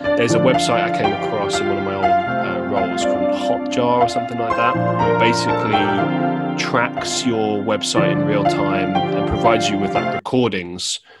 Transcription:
0.04 0.28 D4 medium
0.04 0.56 D5 medium
0.29 1.99 D3 medium
0.29 1.99 F3 medium
0.29 1.99 D4 medium
0.54 1.01 F4 medium
0.54 1.05 F5 loud
1.04 1.51 G4 medium
1.04 1.55 G5 medium
1.53 2.00 F4 medium
1.53 2.01 F5 medium
2.03 2.73 F4 medium
2.03 2.75 F5 medium
2.26 3.96 C3 medium
2.26 3.97 A3 soft
2.26 3.97 C4 medium
2.76 3.00 F4 medium
2.76 3.02 F5 medium
3.01 3.72 D4 medium
3.01 3.72 D5 medium
4.01 4.47 F4 medium
4.01 4.47 F5 medium
4.50 4.97 C5 medium
4.50 4.96 C6 loud
4.74 5.45 A#2 medium
4.74 5.45 F3 soft
4.74 5.46 D4 medium
4.99 5.46 A#4 medium
4.99 5.50 A#5 loud
5.49 5.73 A4 medium
5.49 5.72 A5 medium
5.73 5.97 G4 medium
5.73 5.99 G5 medium
5.98 6.69 D3 medium
5.98 6.70 F3 soft
5.98 6.70 C4 medium
5.98 6.94 F4 medium
5.98 6.95 F5 medium
6.97 7.68 F4 medium
6.97 7.67 F5 medium
7.96 8.94 D3 medium
7.96 8.94 F3 medium
7.96 8.43 D4 medium
7.96 8.47 D5 medium
8.45 8.92 F4 medium
8.45 8.97 F5 medium
8.95 9.18 D3 medium
8.95 9.18 F3 soft
8.95 9.18 D4 medium
8.95 9.42 G4 medium
8.95 9.46 G5 medium
9.44 9.91 F4 medium
9.44 9.93 F5 medium
9.95 10.19 C3 medium
9.95 10.19 A3 soft
9.95 10.19 C4 medium
9.95 10.19 F4 medium
9.95 10.19 F5 loud

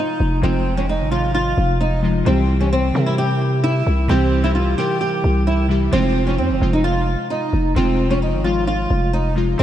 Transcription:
0.00 0.42 C3 loud
0.00 0.42 F3 medium
0.00 0.43 G#3 medium
0.00 0.40 D#4 medium
0.00 0.44 D#4 medium
0.00 0.45 F4 loud
0.20 0.42 F1 loud
0.42 1.02 F1 loud
0.42 0.74 C3 loud
0.42 0.75 F3 medium
0.42 0.75 G#3 medium
0.42 0.76 C4 loud
0.42 0.75 D#4 medium
0.42 0.76 F4 loud
0.76 1.09 C3 medium
0.76 1.09 F3 medium
0.76 1.09 G#3 medium
0.76 0.87 C#4 medium
0.76 1.10 D#4 medium
0.76 1.10 F4 medium
0.89 1.08 D#4 medium
1.00 1.55 G#1 loud
1.10 1.96 C3 medium
1.10 1.96 F3 medium
1.10 1.97 G#3 medium
1.10 1.97 D#4 medium
1.10 1.31 F4 medium
1.10 1.98 F4 medium
1.35 1.78 F4 medium
1.58 2.24 F1 loud
1.81 1.99 D#4 medium
2.02 2.24 C3 medium
2.02 2.24 F3 medium
2.02 2.25 G#3 medium
2.02 2.25 D#4 medium
2.02 2.25 F4 medium
2.25 2.92 C2 loud
2.25 2.57 C3 loud
2.25 2.58 E3 medium
2.25 2.58 G3 medium
2.25 2.59 C4 loud
2.25 2.59 E4 medium
2.25 2.59 G4 loud
2.59 2.92 C3 medium
2.59 2.92 E3 medium
2.59 2.92 G3 medium
2.59 2.70 C#4 medium
2.59 2.93 E4 medium
2.59 2.93 G4 medium
2.73 3.05 C4 medium
2.93 3.79 C3 medium
2.93 3.83 C3 loud
2.93 3.80 E3 medium
2.93 3.80 G3 medium
2.93 3.80 E4 medium
2.93 3.81 A#4 medium
3.06 3.16 E4 medium
3.18 3.61 G4 loud
3.64 4.07 E4 medium
3.87 4.09 C2 loud
4.08 4.76 C2 loud
4.08 4.41 C3 loud
4.08 4.41 E3 medium
4.08 4.41 G3 medium
4.08 4.42 C4 loud
4.08 4.42 E4 medium
4.08 4.42 G4 loud
4.42 4.75 C3 medium
4.42 4.75 E3 medium
4.42 4.76 G3 medium
4.42 4.53 E4 medium
4.42 4.76 E4 medium
4.42 4.76 G4 medium
4.55 4.74 F4 medium
4.77 5.62 C3 medium
4.77 5.63 E3 medium
4.77 5.63 G3 medium
4.77 5.64 E4 medium
4.77 4.97 G4 medium
4.77 5.64 A#4 medium
5.01 5.44 G4 medium
5.24 5.90 C2 loud
5.47 5.66 E4 medium
5.68 5.90 C3 medium
5.68 5.91 E3 medium
5.68 5.91 G3 medium
5.68 5.92 E4 medium
5.68 5.92 G4 medium
5.91 6.40 F1 loud
5.91 6.24 C3 loud
5.91 6.24 F3 medium
5.91 6.25 G#3 medium
5.91 6.25 C4 loud
5.91 6.25 D#4 medium
5.91 6.25 F4 loud
6.26 6.58 C3 medium
6.26 6.59 F3 medium
6.26 6.59 G#3 medium
6.26 6.36 C#4 medium
6.26 6.59 D#4 medium
6.26 6.60 F4 medium
6.38 6.52 F2 loud
6.38 6.71 C4 medium
6.50 6.61 F1 loud
6.60 7.16 F1 loud
6.60 7.46 C3 medium
6.60 7.46 F3 medium
6.60 7.46 G#3 medium
6.60 7.47 D#4 medium
6.60 7.47 F4 medium
6.73 6.83 D#4 medium
6.84 7.27 F4 medium
7.30 7.73 D#4 loud
7.53 7.75 F1 loud
7.75 8.35 F1 loud
7.75 8.07 C3 loud
7.75 8.07 F3 medium
7.75 8.08 G#3 medium
7.75 8.08 C4 loud
7.75 8.08 D#4 medium
7.75 8.09 F4 loud
8.09 8.41 C3 medium
8.09 8.42 F3 medium
8.09 8.42 G#3 medium
8.09 8.20 C#4 medium
8.09 8.43 D#4 medium
8.09 8.43 F4 medium
8.22 8.41 D#4 medium
8.33 8.88 G#1 loud
8.43 9.29 C3 medium
8.43 9.29 F3 medium
8.43 9.30 G#3 medium
8.43 9.30 D#4 medium
8.43 8.63 F4 medium
8.43 9.30 F4 medium
8.67 9.11 F4 medium
8.90 9.56 F1 loud
9.13 9.32 D#4 medium
9.35 9.56 C3 medium
9.35 9.57 F3 medium
9.35 9.58 G#3 medium
9.35 9.58 D#4 medium
9.35 9.58 F4 medium
9.57 9.62 C3 loud
9.57 9.62 E3 medium
9.57 9.62 G3 medium
9.57 9.62 C4 loud

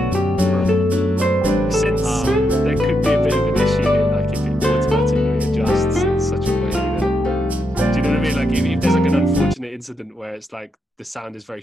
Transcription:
0.00 0.36 B2 soft
0.00 3.51 D3 medium
0.00 0.34 F#3 medium
0.00 1.40 F#3 medium
0.00 0.34 A3 soft
0.00 1.42 A3 medium
0.00 1.42 B3 medium
0.00 0.34 D4 medium
0.00 0.15 F#4 medium
0.00 1.14 A4 soft
0.00 1.15 B4 soft
0.00 1.16 D5 soft
0.00 1.12 F#5 soft
0.11 0.36 F#2 medium
0.11 0.68 G4 medium
0.11 shaker medium
0.38 1.41 F#2 medium
0.38 0.63 F#2 medium
0.38 0.72 F#3 medium
0.38 0.72 A3 soft
0.38 0.73 D4 medium
0.38 shaker medium
0.65 1.40 F#2 medium
0.65 shaker soft
0.69 1.21 A4 medium
0.91 1.26 F#3 soft
0.91 1.26 A3 soft
0.91 1.26 D4 medium
0.91 shaker medium
1.16 1.43 F#4 soft
1.16 1.44 A4 soft
1.16 1.42 B4 soft
1.16 1.45 D5 soft
1.16 shaker medium
1.21 1.74 C5 medium
1.41 2.19 A1 medium
1.41 2.47 A2 medium
1.41 2.19 G3 medium
1.41 2.19 C4 medium
1.41 3.54 C4 medium
1.41 2.20 D4 medium
1.41 2.46 G4 soft
1.41 2.49 G4 medium
1.41 2.47 B4 soft
1.41 2.48 C5 soft
1.41 shaker medium
1.47 2.49 D5 soft
1.71 2.21 A4 medium
1.71 shaker soft
1.97 shaker soft
2.23 2.48 C2 medium
2.23 2.98 C4 medium
2.23 2.99 F#4 medium
2.23 2.99 A4 medium
2.23 shaker medium
2.27 2.80 A4 medium
2.48 2.74 D2 medium
2.48 3.53 D3 soft
2.48 7.74 A3 medium
2.48 3.52 F#4 soft
2.48 3.55 F#4 medium
2.48 3.53 A4 soft
2.48 3.54 C5 soft
2.48 shaker medium
2.53 3.55 E5 soft
2.76 3.51 A1 medium
2.76 3.03 B4 medium
2.76 shaker soft
3.03 3.54 C4 soft
3.03 3.54 F#4 medium
3.03 3.54 A4 medium
3.03 3.29 D5 medium
3.03 shaker soft
3.30 3.58 C5 medium
3.30 shaker medium
3.53 4.31 G1 medium
3.53 4.58 G3 medium
3.53 7.74 G3 medium
3.53 3.71 B3 medium
3.53 5.65 B3 medium
3.53 5.62 F#4 soft
3.53 3.71 F#4 medium
3.53 5.63 A4 soft
3.53 3.71 A4 medium
3.53 shaker medium
3.58 5.64 B4 soft
3.58 3.85 B4 medium
3.58 5.65 D5 medium
3.82 4.57 B3 medium
3.82 4.57 F#4 medium
3.82 4.57 A4 medium
3.82 4.59 D5 loud
3.82 shaker soft
4.35 4.59 D2 medium
4.35 shaker medium
4.61 4.86 D2 medium
4.61 5.64 D3 medium
4.61 4.95 B3 medium
4.61 4.95 F#4 medium
4.61 4.96 A4 medium
4.61 4.90 C5 medium
4.61 shaker medium
4.88 5.63 D2 medium
4.88 5.49 B4 medium
4.88 shaker soft
5.15 5.63 B3 medium
5.15 5.63 F#4 soft
5.15 5.63 A4 medium
5.41 shaker medium
5.49 5.71 A4 medium
5.64 6.42 F1 medium
5.64 6.70 F3 medium
5.64 7.76 F3 medium
5.64 6.42 A3 medium
5.64 7.76 D#4 medium
5.64 7.20 G4 soft
5.64 7.21 A4 soft
5.64 shaker medium
5.68 6.42 D#4 medium
5.68 6.42 G4 medium
5.68 5.95 G4 medium
5.68 7.22 C5 soft
5.68 7.23 D#5 soft
5.93 6.74 G4 medium
5.93 shaker soft
6.46 6.70 C2 medium
6.46 7.21 A3 medium
6.46 7.21 D#4 medium
6.46 7.21 G4 medium
6.46 shaker medium
6.72 6.97 C2 medium
6.72 7.75 C3 medium
6.72 7.01 F4 medium
6.72 shaker medium
6.98 7.74 C2 medium
6.98 7.49 G4 medium
6.98 shaker soft
7.24 7.60 A3 soft
7.24 7.60 D#4 soft
7.24 7.75 G4 soft
7.24 7.61 G4 soft
7.24 7.77 A4 soft
7.24 7.77 C5 soft
7.24 7.79 F5 soft
7.51 shaker medium
7.75 8.53 A#1 medium
7.75 8.81 A#2 medium
7.75 9.54 D3 medium
7.75 9.54 A#3 medium
7.75 9.54 C4 medium
7.75 9.54 F4 medium
7.75 9.54 G4 soft
7.75 9.54 G4 medium
7.75 shaker medium
7.79 8.00 G3 soft
7.79 8.00 C4 medium
7.79 8.01 D4 medium
7.79 9.54 C5 medium
7.79 9.54 D5 medium
8.03 8.79 G3 medium
8.03 8.79 C4 medium
8.03 8.79 D4 medium
8.03 shaker soft
8.30 shaker medium
8.55 8.81 F2 medium
8.55 shaker medium
8.82 9.32 F2 medium
8.82 9.54 F3 medium
8.82 9.17 G3 medium
8.82 9.17 C4 medium
8.82 9.18 D4 medium
8.82 shaker medium
8.87 9.11 A#4 medium
9.08 shaker soft
9.13 9.37 D4 medium
9.35 9.54 G1 medium
9.35 9.54 G3 medium
9.35 9.54 C4 medium
9.35 9.54 D4 medium
9.35 shaker soft
9.40 9.54 F4 medium

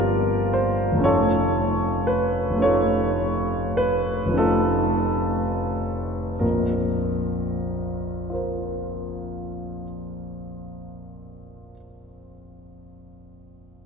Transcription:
0.00 0.94 G1 soft
0.00 0.93 F3 soft
0.00 1.07 A#3 soft
0.00 1.07 C4 soft
0.00 1.07 D4 soft
0.00 0.50 F4 medium
0.00 1.07 G4 medium
0.00 1.05 A4 medium
0.00 0.54 A#4 medium
0.00 0.53 C5 medium
0.00 1.06 D5 medium
0.53 1.04 C5 medium
0.92 2.49 F1 soft
0.92 2.51 F3 soft
0.97 2.54 A3 soft
0.97 2.57 C#4 soft
1.03 2.59 D#4 soft
1.03 2.05 F4 medium
1.03 2.05 A4 medium
1.03 2.08 C#5 medium
2.07 2.63 B4 medium
2.50 4.25 F1 soft
2.50 4.27 F3 soft
2.56 4.30 A3 soft
2.56 4.32 C#4 soft
2.61 4.33 D#4 soft
2.61 3.74 F4 medium
2.61 3.73 A4 medium
2.61 3.77 C#5 medium
3.77 4.38 B4 medium
4.26 6.31 F1 soft
4.26 6.32 F3 soft
4.31 6.34 A3 soft
4.31 6.35 C#4 soft
4.38 6.37 D#4 soft
4.38 6.38 F4 soft
4.38 6.41 A4 medium
6.39 9.81 A#1 soft
6.39 9.82 F2 soft
6.39 8.30 A#4 soft
8.30 11.71 F4 soft
8.30 11.72 A#4 soft
8.34 11.75 C5 soft

